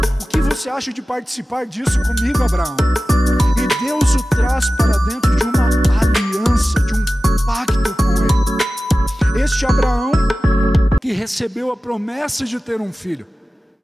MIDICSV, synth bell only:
0, 0, Header, 1, 2, 480
1, 0, Start_track
1, 0, Key_signature, 2, "minor"
1, 0, Tempo, 612245
1, 1465, Time_signature, 4, 2, 24, 8
1, 8608, End_track
2, 0, Start_track
2, 0, Title_t, "Synth bell"
2, 0, Program_c, 0, 98
2, 1465, Note_on_c, 0, 90, 107
2, 1551, Note_off_c, 0, 90, 0
2, 1705, Note_on_c, 0, 90, 68
2, 1791, Note_off_c, 0, 90, 0
2, 1840, Note_on_c, 0, 86, 82
2, 1993, Note_off_c, 0, 86, 0
2, 2184, Note_on_c, 0, 88, 79
2, 2337, Note_off_c, 0, 88, 0
2, 2424, Note_on_c, 0, 86, 84
2, 2510, Note_off_c, 0, 86, 0
2, 2663, Note_on_c, 0, 83, 74
2, 2749, Note_off_c, 0, 83, 0
2, 2904, Note_on_c, 0, 83, 92
2, 3257, Note_off_c, 0, 83, 0
2, 3385, Note_on_c, 0, 90, 93
2, 3470, Note_off_c, 0, 90, 0
2, 3626, Note_on_c, 0, 90, 87
2, 3712, Note_off_c, 0, 90, 0
2, 3759, Note_on_c, 0, 86, 82
2, 3912, Note_off_c, 0, 86, 0
2, 4105, Note_on_c, 0, 88, 78
2, 4258, Note_off_c, 0, 88, 0
2, 4823, Note_on_c, 0, 86, 76
2, 4909, Note_off_c, 0, 86, 0
2, 5062, Note_on_c, 0, 86, 76
2, 5148, Note_off_c, 0, 86, 0
2, 5301, Note_on_c, 0, 90, 111
2, 5388, Note_off_c, 0, 90, 0
2, 5544, Note_on_c, 0, 90, 68
2, 5630, Note_off_c, 0, 90, 0
2, 5677, Note_on_c, 0, 85, 81
2, 5831, Note_off_c, 0, 85, 0
2, 6022, Note_on_c, 0, 88, 83
2, 6176, Note_off_c, 0, 88, 0
2, 6263, Note_on_c, 0, 85, 87
2, 6349, Note_off_c, 0, 85, 0
2, 6502, Note_on_c, 0, 83, 74
2, 6588, Note_off_c, 0, 83, 0
2, 6744, Note_on_c, 0, 83, 95
2, 7096, Note_off_c, 0, 83, 0
2, 7225, Note_on_c, 0, 90, 90
2, 7311, Note_off_c, 0, 90, 0
2, 7464, Note_on_c, 0, 90, 85
2, 7550, Note_off_c, 0, 90, 0
2, 7597, Note_on_c, 0, 85, 81
2, 7751, Note_off_c, 0, 85, 0
2, 7945, Note_on_c, 0, 88, 78
2, 8098, Note_off_c, 0, 88, 0
2, 8608, End_track
0, 0, End_of_file